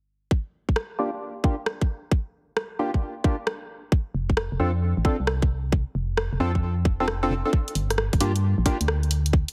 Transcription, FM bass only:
0, 0, Header, 1, 2, 480
1, 0, Start_track
1, 0, Key_signature, -2, "minor"
1, 0, Tempo, 451128
1, 331, Time_signature, 4, 2, 24, 8
1, 10132, End_track
2, 0, Start_track
2, 0, Title_t, "FM bass"
2, 0, Program_c, 0, 39
2, 4410, Note_on_c, 0, 29, 98
2, 4775, Note_off_c, 0, 29, 0
2, 4810, Note_on_c, 0, 29, 86
2, 4879, Note_off_c, 0, 29, 0
2, 4891, Note_on_c, 0, 41, 92
2, 5256, Note_off_c, 0, 41, 0
2, 5291, Note_on_c, 0, 33, 95
2, 5360, Note_off_c, 0, 33, 0
2, 5531, Note_on_c, 0, 36, 80
2, 6216, Note_off_c, 0, 36, 0
2, 6331, Note_on_c, 0, 29, 98
2, 6696, Note_off_c, 0, 29, 0
2, 6730, Note_on_c, 0, 29, 85
2, 6799, Note_off_c, 0, 29, 0
2, 6809, Note_on_c, 0, 41, 95
2, 7290, Note_on_c, 0, 29, 99
2, 7306, Note_off_c, 0, 41, 0
2, 7753, Note_off_c, 0, 29, 0
2, 7770, Note_on_c, 0, 29, 91
2, 7908, Note_off_c, 0, 29, 0
2, 8250, Note_on_c, 0, 31, 101
2, 8615, Note_off_c, 0, 31, 0
2, 8651, Note_on_c, 0, 31, 85
2, 8720, Note_off_c, 0, 31, 0
2, 8730, Note_on_c, 0, 43, 93
2, 9095, Note_off_c, 0, 43, 0
2, 9130, Note_on_c, 0, 34, 97
2, 9199, Note_off_c, 0, 34, 0
2, 9370, Note_on_c, 0, 38, 82
2, 10055, Note_off_c, 0, 38, 0
2, 10132, End_track
0, 0, End_of_file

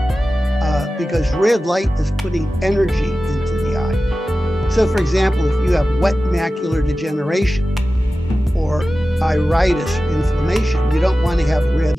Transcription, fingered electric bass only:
0, 0, Header, 1, 2, 480
1, 0, Start_track
1, 0, Key_signature, 1, "minor"
1, 0, Tempo, 697674
1, 66, Time_signature, 4, 2, 24, 8
1, 8219, End_track
2, 0, Start_track
2, 0, Title_t, "Fingered electric bass"
2, 0, Program_c, 0, 33
2, 0, Note_on_c, 0, 35, 78
2, 525, Note_off_c, 0, 35, 0
2, 786, Note_on_c, 0, 35, 71
2, 897, Note_off_c, 0, 35, 0
2, 1266, Note_on_c, 0, 31, 78
2, 1724, Note_off_c, 0, 31, 0
2, 1743, Note_on_c, 0, 28, 80
2, 1957, Note_off_c, 0, 28, 0
2, 1986, Note_on_c, 0, 28, 96
2, 2684, Note_off_c, 0, 28, 0
2, 2705, Note_on_c, 0, 35, 74
2, 2817, Note_off_c, 0, 35, 0
2, 2945, Note_on_c, 0, 28, 89
2, 3404, Note_off_c, 0, 28, 0
2, 3426, Note_on_c, 0, 35, 77
2, 4364, Note_off_c, 0, 35, 0
2, 4624, Note_on_c, 0, 35, 74
2, 4736, Note_off_c, 0, 35, 0
2, 5105, Note_on_c, 0, 31, 78
2, 5341, Note_off_c, 0, 31, 0
2, 5345, Note_on_c, 0, 35, 87
2, 5558, Note_off_c, 0, 35, 0
2, 5585, Note_on_c, 0, 28, 94
2, 5697, Note_off_c, 0, 28, 0
2, 5711, Note_on_c, 0, 35, 96
2, 5812, Note_off_c, 0, 35, 0
2, 5824, Note_on_c, 0, 28, 95
2, 6523, Note_off_c, 0, 28, 0
2, 6545, Note_on_c, 0, 35, 75
2, 6657, Note_off_c, 0, 35, 0
2, 6785, Note_on_c, 0, 28, 96
2, 7244, Note_off_c, 0, 28, 0
2, 7265, Note_on_c, 0, 35, 81
2, 8204, Note_off_c, 0, 35, 0
2, 8219, End_track
0, 0, End_of_file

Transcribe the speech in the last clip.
Uh, because red light is putting energy into the eye. So for example, if you have wet macular degeneration or iritis or inflammation, you don't want to have red